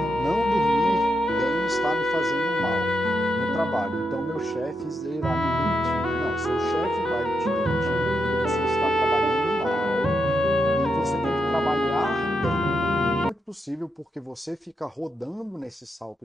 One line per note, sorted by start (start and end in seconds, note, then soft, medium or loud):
0.00 2.56 B1 soft
0.00 1.30 A#4 loud
0.41 1.11 A3 soft
0.85 1.55 C#4 soft
1.28 1.98 E4 soft
1.28 4.79 B4 medium
1.72 2.42 F#4 soft
2.16 2.86 E4 soft
2.59 3.30 F#2 soft
3.05 3.74 A3 soft
3.48 4.18 C#4 soft
3.93 4.62 E4 soft
4.35 5.06 F#4 soft
4.80 5.23 E4 soft
5.23 7.61 E2 soft
5.23 6.06 E4 medium
5.44 5.77 B2 soft
5.64 5.97 G#3 soft
5.85 6.17 B3 soft
6.04 6.37 E4 soft
6.04 6.47 F#4 medium
6.24 6.56 F#4 soft
6.44 6.77 E4 soft
6.44 6.86 G#4 medium
6.64 6.96 B3 soft
6.85 7.17 E4 soft
6.85 7.07 A#4 medium
7.05 7.37 F#4 soft
7.05 7.27 B4 medium
7.26 7.57 B3 soft
7.26 7.48 A#4 medium
7.45 7.65 G#3 soft
7.45 7.68 C#5 medium
7.65 10.00 E2 medium
7.65 8.47 B4 medium
7.85 8.17 B2 soft
8.06 8.36 G3 soft
8.24 8.56 B3 soft
8.45 8.76 D4 soft
8.45 9.64 A4 medium
8.63 8.95 G4 soft
8.83 9.15 D4 soft
9.03 9.35 G4 soft
9.23 9.55 D4 soft
9.43 9.76 G4 soft
9.64 9.96 B3 soft
9.64 10.06 B4 medium
9.84 10.04 G3 soft
10.04 12.40 E2 soft
10.04 10.87 C#5 medium
10.24 10.56 C#3 soft
10.44 10.76 G3 soft
10.64 10.97 A#3 soft
10.84 11.17 C#4 soft
10.84 11.26 A#4 medium
11.03 11.36 F4 soft
11.24 11.56 C#4 medium
11.24 12.06 G#4 medium
11.43 11.76 A#3 soft
11.63 11.95 C#4 soft
11.82 12.15 F4 soft
12.02 12.35 A#3 soft
12.02 12.45 G4 medium
12.23 12.56 G3 soft
12.42 13.29 E2 soft
12.42 13.26 F4 medium
12.63 12.96 C#3 soft
12.83 13.16 G3 medium
13.04 13.29 A#3 soft
13.24 13.29 C#4 soft
13.24 13.29 A#4 medium